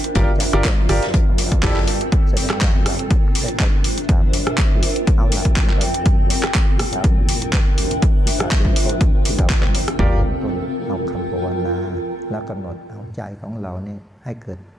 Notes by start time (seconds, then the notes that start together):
Already playing: D4 F4 C5 E5
0.04 closed hi-hat
0.15 G1 F4 G4 A#4 D5, kick, closed hi-hat
0.34 A#4
0.40 closed hi-hat, open hi-hat
0.47 G5
0.53 G1 F4 G4 A#4 D5, cross-stick
0.64 kick, snare, clap, closed hi-hat
0.89 G1 F4 G4 A#4 D5, cross-stick, closed hi-hat, open hi-hat
1.02 snare, closed hi-hat
1.14 C4, kick, closed hi-hat
1.38 closed hi-hat, open hi-hat
1.52 kick, closed hi-hat
1.63 A1 E4 G4 A4 D5, kick, snare, clap, closed hi-hat, open hi-hat
1.76 snare, clap
1.87 closed hi-hat, open hi-hat
2.01 closed hi-hat
2.12 F4, kick, closed hi-hat
2.37 open hi-hat
2.50 cross-stick, clap, closed hi-hat
2.57 A#4
2.61 kick, clap, closed hi-hat
2.86 cross-stick, open hi-hat
2.99 closed hi-hat
3.10 D4, kick, closed hi-hat
3.35 open hi-hat
3.44 C5 E5, closed hi-hat
3.59 kick, clap, closed hi-hat
3.84 F4, open hi-hat
3.98 closed hi-hat
4.03 A#4
4.09 kick, closed hi-hat
4.33 open hi-hat
4.40 G5
4.47 cross-stick, closed hi-hat
4.58 kick, clap, closed hi-hat
4.83 open hi-hat
4.96 closed hi-hat
5.07 C4, kick, closed hi-hat
5.32 open hi-hat
5.45 kick, closed hi-hat
5.56 kick, clap, closed hi-hat
5.70 clap
5.81 open hi-hat
5.94 closed hi-hat
6.06 F4, kick, closed hi-hat
6.30 open hi-hat
6.43 cross-stick, clap, closed hi-hat
6.50 A#4
6.54 kick, clap, closed hi-hat
6.79 cross-stick, open hi-hat
6.93 closed hi-hat
7.04 D4, kick, closed hi-hat
7.29 open hi-hat
7.37 C5 E5
7.42 closed hi-hat
7.53 kick, clap, closed hi-hat
7.78 F4, open hi-hat
7.91 closed hi-hat
8.02 kick, closed hi-hat
8.27 open hi-hat
8.34 A#4 G5
8.40 cross-stick, closed hi-hat
8.51 kick, clap, closed hi-hat
8.65 kick
8.76 open hi-hat
8.89 closed hi-hat
9.01 C4, kick, closed hi-hat
9.25 open hi-hat
9.39 kick, closed hi-hat
9.50 kick, clap, closed hi-hat
9.63 clap
9.75 open hi-hat
9.88 cross-stick, closed hi-hat
9.99 G1 F4 G4 A#4 D5, kick, floor tom
10.07 A#4
10.15 G5